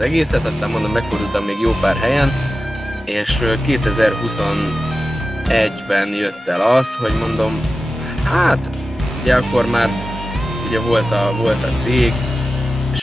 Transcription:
Already playing: C1 C2
0.03 ride
0.30 D#1 D#2, kick
0.57 ride
0.73 A#4
0.85 C1 C2
1.11 C5, snare, ride
1.66 F#1 F#2, kick, ride
1.93 C1 C2
2.19 C1 C2 G5, kick, ride
2.47 C1 C2
2.75 ride
3.28 C1 C2 C3 G3 C4, kick, ride
3.82 A#1 A#2 D#5, kick, ride
4.37 D#1 D#2, ride
4.91 G5, ride
5.18 C1 C2
5.46 F5, kick, snare, ride
6.02 ride
6.55 D#5, ride
7.08 D#1 D#2, kick, ride
7.62 F3, kick, ride
8.17 C1 C2, kick, ride
8.44 C1 C2
8.73 ride
8.99 D#1 D#2, kick
9.26 G1 G2, kick, ride
9.43 A#4
9.78 A#4, ride
9.83 snare
10.31 C5
10.36 D#1 D#2, kick, ride
10.89 A#1 A#2, snare
11.06 A#4
11.44 C2 C3, snare
11.72 floor tom
11.98 C1 C2 C3 G3 C4, kick, crash

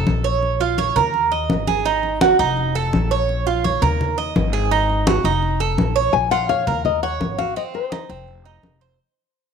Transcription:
Already playing: A4
0.07 A#1, high conga
0.24 C#5, high conga
0.43 high conga
0.60 F4, high conga
0.78 C#5, high conga
0.96 D#2 A#4, high conga, low conga
1.14 high conga
1.31 D#5, high conga
1.50 G#1, high conga
1.67 G#4, high conga
1.85 D#4, high conga
2.03 high conga
2.21 F#4, high conga
2.39 F1 D#4
2.57 high conga
2.75 A4, high conga
2.93 A#1, high conga
3.11 C#5, high conga
3.29 high conga
3.47 F4, high conga
3.64 C#5, high conga
3.82 D#2 A#4, high conga, low conga
4.01 high conga, low conga
4.18 D#5, high conga
4.36 G#1, high conga
4.53 G#4
4.71 D#4, high conga
4.89 high conga
5.07 F#4, high conga
5.24 F1 D#4
5.42 high conga
5.60 A4, high conga
5.78 A#1, high conga
5.96 C#5, high conga
6.13 A#1 G#5, high conga
6.31 F4 F#5, high conga
6.49 C#5 F5, high conga
6.67 D#2 A#4, high conga, low conga
6.85 D#5, high conga, low conga
7.03 C#5 F#5, high conga
7.20 G#1, high conga
7.38 F#4 F5, high conga
7.56 C4 D#5, high conga
7.74 C5, high conga
7.92 D#4, high conga
8.09 F1 C4
8.28 high conga
8.45 D#4, high conga
8.63 F1, high conga
8.81 C5, high conga

